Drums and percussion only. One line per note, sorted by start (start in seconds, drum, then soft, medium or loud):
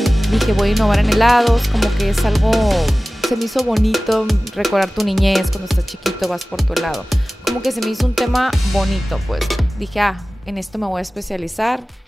0.06 kick loud
0.06 closed hi-hat medium
0.06 ride medium
0.24 closed hi-hat medium
0.24 ride medium
0.33 snare medium
0.40 snare loud
0.40 closed hi-hat medium
0.40 ride medium
0.59 closed hi-hat medium
0.59 ride medium
0.77 closed hi-hat medium
0.77 ride medium
0.94 kick loud
0.94 closed hi-hat medium
0.94 ride medium
1.03 snare soft
1.12 snare loud
1.12 closed hi-hat medium
1.12 ride medium
1.21 ride soft
1.29 closed hi-hat medium
1.29 ride medium
1.39 snare soft
1.47 kick loud
1.47 closed hi-hat medium
1.47 ride medium
1.56 snare soft
1.64 closed hi-hat medium
1.64 ride medium
1.74 snare soft
1.82 snare loud
1.82 closed hi-hat medium
1.82 ride medium
1.92 ride soft
2.00 closed hi-hat medium
2.00 ride medium
2.17 snare soft
2.17 closed hi-hat medium
2.17 ride medium
2.35 kick loud
2.35 closed hi-hat medium
2.35 ride medium
2.53 snare loud
2.53 closed hi-hat medium
2.53 open hi-hat medium
2.62 kick medium
2.71 snare medium
2.71 closed hi-hat medium
2.71 ride medium
2.88 kick loud
2.88 closed hi-hat medium
3.06 closed hi-hat medium
3.24 snare loud
3.24 closed hi-hat medium
3.41 closed hi-hat medium
3.59 closed hi-hat medium
3.77 kick loud
3.77 closed hi-hat medium
3.94 snare loud
3.94 closed hi-hat medium
4.12 closed hi-hat medium
4.29 kick loud
4.29 closed hi-hat medium
4.47 closed hi-hat medium
4.65 snare loud
4.65 closed hi-hat medium
4.82 closed hi-hat medium
5.00 closed hi-hat medium
5.18 kick loud
5.18 closed hi-hat medium
5.35 snare loud
5.35 closed hi-hat medium
5.44 kick medium
5.53 closed hi-hat medium
5.71 kick loud
5.71 closed hi-hat medium
5.88 closed hi-hat medium
6.06 snare loud
6.06 closed hi-hat medium
6.24 closed hi-hat medium
6.41 closed hi-hat medium
6.59 kick medium
6.59 closed hi-hat medium
6.76 snare loud
6.76 closed hi-hat medium
6.94 closed hi-hat medium
7.12 kick loud
7.12 closed hi-hat medium
7.29 closed hi-hat medium
7.47 snare loud
7.47 closed hi-hat medium
7.65 closed hi-hat medium
7.82 snare soft
7.82 closed hi-hat medium
8.00 kick loud
8.00 closed hi-hat medium
8.18 snare loud
8.18 closed hi-hat medium
8.27 kick medium
8.35 closed hi-hat medium
8.53 kick loud
8.53 crash medium
9.41 snare medium
9.50 snare medium
9.59 kick medium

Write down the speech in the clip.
dije, voy a innovar en helados. Como que es algo. Se me hizo bonito recordar tu niñez cuando estás chiquito, vas por tu helado. Como que se me hizo un tema bonito, pues. Dije, ah, en esto me voy a especializar